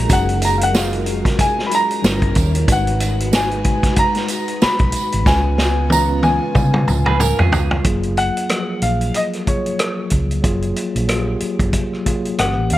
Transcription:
Already playing: string machine F#3 D#4 G#4 A#4, tine electric piano G#3 F4 F#4 A4 A#4, grand piano A#5
0.07 fingered electric bass F#1, tine electric piano G#3 C#4 F#4 G#4, kick, closed hi-hat, tambourine
0.13 grand piano F#5
0.29 closed hi-hat
0.42 grand piano A#5, closed hi-hat, tambourine
0.58 grand piano F5, closed hi-hat
0.63 grand piano F#5
0.73 tine electric piano G#3 F4 F#4 G#4, grand piano F5, snare, tambourine
0.83 tine electric piano A#4
0.93 closed hi-hat
1.06 closed hi-hat, tambourine
1.25 kick, snare, closed hi-hat
1.39 grand piano G#5, kick, closed hi-hat, tambourine
1.59 snare
1.66 grand piano B5
1.71 grand piano A#5, closed hi-hat, tambourine
1.91 closed hi-hat
2.02 fingered electric bass G1, tine electric piano G3 C#4 E4 A#4, string machine G3 C#4 E4 A#4, snare, tambourine
2.22 kick, closed hi-hat
2.35 fingered electric bass D#2, kick, closed hi-hat, tambourine
2.55 closed hi-hat
2.67 fingered electric bass G#1, tine electric piano G#3 D#4 F#4 B4, string machine G#3 F#4 B4, kick, closed hi-hat, tambourine
2.72 grand piano F#5
2.87 closed hi-hat
3.00 closed hi-hat, tambourine
3.20 closed hi-hat
3.32 tine electric piano G#3 D#4 F#4 B4, grand piano G#5, snare, tambourine
3.51 closed hi-hat
3.64 kick, closed hi-hat
3.83 kick, snare, closed hi-hat
3.96 grand piano A#5, kick, closed hi-hat
4.15 snare, closed hi-hat
4.28 closed hi-hat, tambourine
4.48 closed hi-hat
4.62 grand piano B5, muted fingered electric bass stroke, snare, tambourine
4.79 fingered electric bass B1, kick, closed hi-hat
4.92 closed hi-hat, tambourine
5.12 fingered electric bass G#1, closed hi-hat
5.26 fingered electric bass C#2, string machine C#3 B3 F4, tine electric piano G#3 C#4 F4 B4, grand piano G#5, kick, snare, tambourine
5.58 snare, tambourine
5.90 tine electric piano G#3 C#4 F4 B4, grand piano A#5, high tom, tambourine
6.23 grand piano G#5, high tom, tambourine
6.55 fingered electric bass C#3, kick, mid tom, tambourine
6.74 mid tom
6.88 fingered electric bass C#2, mid tom, tambourine
7.06 clean electric guitar G#4 B4, mid tom
7.20 clean electric guitar A#4, mid tom, tambourine
7.39 fingered electric bass F2, clean electric guitar F4 G#4, floor tom
7.52 fingered electric bass C#2, floor tom, tambourine
7.71 floor tom
7.83 fingered electric bass F#1, tine electric piano F#3 A#3 F4 G#4, kick, closed hi-hat
8.03 closed hi-hat
8.17 grand piano F#5, closed hi-hat
8.37 closed hi-hat
8.49 tine electric piano F3 F#3 A#3 G#4, cross-stick, closed hi-hat
8.82 fingered electric bass A#1, grand piano F5, closed hi-hat
9.01 closed hi-hat
9.14 grand piano D#5, closed hi-hat
9.33 cross-stick, closed hi-hat
9.46 tine electric piano F#3 A#3 F4 G#4, grand piano C#5, kick, closed hi-hat
9.66 closed hi-hat
9.79 cross-stick, closed hi-hat
10.10 fingered electric bass C#2, kick, closed hi-hat
10.31 closed hi-hat
10.42 fingered electric bass F#1, tine electric piano F#3 A#3 F4 G#4, kick, closed hi-hat
10.62 closed hi-hat
10.76 closed hi-hat
10.96 fingered electric bass A#1, closed hi-hat
11.07 tine electric piano F#3 A#3 F4 G4, cross-stick, closed hi-hat
11.17 tine electric piano G#4
11.40 muted fingered electric bass stroke, closed hi-hat
11.59 fingered electric bass F#1, kick, closed hi-hat
11.73 kick, closed hi-hat
11.93 cross-stick
12.05 tine electric piano F#3 A#3 F4 G#4, kick, closed hi-hat
12.25 closed hi-hat
12.38 fingered electric bass G1, tine electric piano E3 A#3 C#4 G4, grand piano F#5, cross-stick, closed hi-hat
12.58 fingered electric bass A1
12.70 fingered electric bass D#2, grand piano F5, closed hi-hat

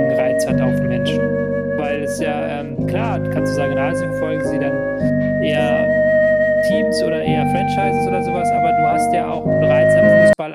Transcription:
Already playing: grand piano G#1 A#3 C#4 C#5, flute D#5
0.49 grand piano G1, flute C#5
1.05 grand piano A#3 D#4 A#4
2.19 grand piano A#3 D#4 A#4
2.77 grand piano G#1, flute C5
3.36 grand piano C4 D#4 G#4
4.44 grand piano C4 D#4 G#4, flute C#5
5.00 grand piano G1, flute D#5
5.57 grand piano A#3 D#4 A#4
6.71 grand piano A#3 D#4 A#4
7.24 grand piano G1, flute G5
7.80 grand piano A#3 D#4 A#4
8.37 flute F5
8.92 grand piano A#3 D#4 A#4
9.45 grand piano G#1, flute D#5
10.02 grand piano G#3 D#4 C5

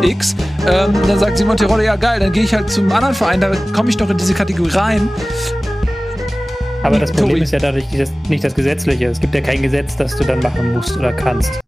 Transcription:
0.06 tonewheel organ G2, kick, ride
0.39 tonewheel organ D2, kick, snare, hi-hat pedal, ride
0.59 tonewheel organ G#4, snare, ride
0.63 tonewheel organ G#3
0.71 tonewheel organ C2, kick, ride
0.82 snare
0.93 tonewheel organ A#3 D#4 G4 A#4, snare
1.03 tonewheel organ A#1, kick, snare, hi-hat pedal, ride
1.24 tonewheel organ A#3 A#4, ride
1.36 tonewheel organ F1, kick, ride
1.60 tonewheel organ A3 D#4 F4 A4
1.69 tonewheel organ C2, kick, snare, hi-hat pedal, ride
2.02 tonewheel organ A#1, kick, ride
2.22 tonewheel organ G#4, kick
2.34 tonewheel organ C2 A#4, kick, hi-hat pedal, ride
2.55 tonewheel organ G#4, ride
2.67 tonewheel organ G2 A#4, kick, ride
2.88 tonewheel organ A#4, snare
3.00 tonewheel organ F2 C#5, kick, hi-hat pedal, ride
3.20 tonewheel organ F2 B4, snare, ride
3.33 tonewheel organ C#2, kick, ride
3.53 tonewheel organ G#4, snare, ride
3.65 tonewheel organ G#2, hi-hat pedal
3.86 ride
3.99 tonewheel organ F#2, kick, ride
4.19 snare
4.32 tonewheel organ E2, kick, hi-hat pedal, ride
4.52 snare, ride
4.64 tonewheel organ D#2, kick, ride
4.88 tonewheel organ G#4
4.97 tonewheel organ B1, kick, hi-hat pedal, ride
5.17 tonewheel organ B1 A#4, snare, ride
5.30 tonewheel organ A#1, kick, ride
5.63 tonewheel organ G#1 G#4, kick, snare, hi-hat pedal, ride
5.83 kick, crash
5.87 tonewheel organ A#4
5.96 tonewheel organ G1
6.16 tonewheel organ B4, snare
6.28 tonewheel organ A1, kick, hi-hat pedal, ride
6.32 tonewheel organ B4
6.48 tonewheel organ A1, ride
6.60 tonewheel organ B1, kick
6.93 tonewheel organ D#2, kick, hi-hat pedal, ride
7.13 snare, ride
7.26 tonewheel organ C2, kick, ride
7.59 tonewheel organ D2, kick, hi-hat pedal, ride
7.70 tonewheel organ C2
7.80 tonewheel organ A#1, ride
7.92 tonewheel organ D#2, kick, ride
8.25 tonewheel organ G2, kick, hi-hat pedal, ride
8.45 tonewheel organ G2, ride
8.57 tonewheel organ F2, kick, ride
8.90 tonewheel organ D#2, kick, hi-hat pedal, ride
9.22 tonewheel organ D2, kick, ride
9.43 snare
9.55 tonewheel organ C2, kick, hi-hat pedal, ride
9.89 tonewheel organ A#1, kick, ride
10.12 tonewheel organ G#4
10.21 tonewheel organ D2 A#4, kick, hi-hat pedal, ride
10.42 tonewheel organ G#4, ride
10.54 tonewheel organ F2 A#4, kick
10.74 tonewheel organ F2 F4
10.87 tonewheel organ D#2 G4, kick, hi-hat pedal, ride
11.10 tonewheel organ A#4
11.20 tonewheel organ D2 G4, kick, ride
11.40 tonewheel organ C5, kick, crash
11.53 tonewheel organ A1, hi-hat pedal

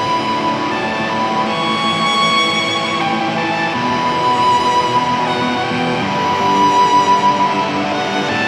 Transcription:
Already playing: violin B5
0.01 distorted electric guitar D2 A2
0.09 distorted electric guitar D2 A2
0.18 distorted electric guitar D2 A2
0.25 distorted electric guitar D2 A2
0.33 distorted electric guitar D2 A2
0.41 distorted electric guitar D2 A2
0.47 distorted electric guitar D2
0.52 distorted electric guitar D2 A2
0.59 distorted electric guitar A2
0.63 distorted electric guitar D2
0.67 distorted electric guitar D2 A2, violin A5
0.75 distorted electric guitar D2 A2
0.83 distorted electric guitar D2 A2
0.92 distorted electric guitar D2 A2
0.99 distorted electric guitar D2 A2
1.05 distorted electric guitar D2 A2, violin B5
1.14 distorted electric guitar D2 A2
1.21 distorted electric guitar D2 A2
1.30 distorted electric guitar D2 A2
1.37 distorted electric guitar D2 A2
1.46 distorted electric guitar A2 E3, violin C#6
1.54 distorted electric guitar A2 E3
1.62 distorted electric guitar A2 E3
1.69 distorted electric guitar A2 E3
1.77 distorted electric guitar A2 E3
1.84 distorted electric guitar A2 E3
1.91 distorted electric guitar A2 E3
1.99 distorted electric guitar A2 E3
2.07 distorted electric guitar A2 E3
2.15 distorted electric guitar A2 E3
2.22 distorted electric guitar A2 E3
2.30 distorted electric guitar A2 E3
2.38 distorted electric guitar A2 E3
2.44 distorted electric guitar A2 E3
2.53 distorted electric guitar A2 E3
2.60 distorted electric guitar A2 E3
2.68 distorted electric guitar A2 E3
2.75 distorted electric guitar A2 E3
2.84 distorted electric guitar A2 E3
2.91 distorted electric guitar A2 E3
2.98 distorted electric guitar A2 E3, violin G5
3.06 distorted electric guitar A2 E3
3.13 distorted electric guitar A2 E3
3.21 distorted electric guitar A2 E3
3.29 distorted electric guitar A2 E3
3.36 distorted electric guitar A2 E3, violin A5
3.43 distorted electric guitar A2 E3
3.51 distorted electric guitar A2 E3
3.59 distorted electric guitar A2 E3
3.67 distorted electric guitar A2 E3
3.74 distorted electric guitar E2 B2, violin B5
3.82 distorted electric guitar E2 B2
3.89 distorted electric guitar E2 B2
3.97 distorted electric guitar E2 B2
4.04 distorted electric guitar E2 B2
4.12 distorted electric guitar E2 B2
4.20 distorted electric guitar E2 B2
4.27 distorted electric guitar E2 B2
4.35 distorted electric guitar E2 B2
4.42 distorted electric guitar E2 B2
4.50 distorted electric guitar E2 B2
4.58 distorted electric guitar E2 B2
4.64 distorted electric guitar E2 B2
4.73 distorted electric guitar E2 B2
4.80 distorted electric guitar E2 B2
4.88 distorted electric guitar E2 B2
4.96 distorted electric guitar E2 B2
5.03 distorted electric guitar E2 B2
5.10 distorted electric guitar E2 B2
5.18 distorted electric guitar E2 B2
5.25 distorted electric guitar E2 B2, violin F#5
5.33 distorted electric guitar E2 B2
5.42 distorted electric guitar E2 B2
5.49 distorted electric guitar E2 B2
5.57 distorted electric guitar E2 B2
5.63 distorted electric guitar E2 B2, violin G5
5.71 distorted electric guitar E2 B2
5.78 distorted electric guitar E2 B2
5.86 distorted electric guitar E2 B2
5.94 distorted electric guitar E2 B2
6.01 distorted electric guitar G2 D3, violin B5
6.08 distorted electric guitar G2 D3
6.16 distorted electric guitar G2 D3
6.24 distorted electric guitar G2 D3
6.32 distorted electric guitar G2 D3
6.40 distorted electric guitar G2 D3
6.48 distorted electric guitar G2 D3
6.55 distorted electric guitar G2 D3
6.62 distorted electric guitar G2 D3
6.70 distorted electric guitar G2 D3
6.78 distorted electric guitar G2 D3
6.85 distorted electric guitar G2 D3
6.93 distorted electric guitar G2 D3
7.00 distorted electric guitar G2 D3
7.08 distorted electric guitar G2 D3
7.15 distorted electric guitar G2 D3
7.23 distorted electric guitar G2 D3
7.31 distorted electric guitar G2 D3
7.39 distorted electric guitar G2 D3
7.45 distorted electric guitar G2 D3
7.51 distorted electric guitar G2 D3, violin E5
7.61 distorted electric guitar G2 D3
7.69 distorted electric guitar G2 D3
7.76 distorted electric guitar G2 D3
7.84 distorted electric guitar G2 D3
7.91 distorted electric guitar G2 D3, violin F#5
7.98 distorted electric guitar G2 D3
8.07 distorted electric guitar G2 D3
8.14 distorted electric guitar G2 D3
8.21 distorted electric guitar G2 D3
8.28 distorted electric guitar D2 A2 D3, violin A5

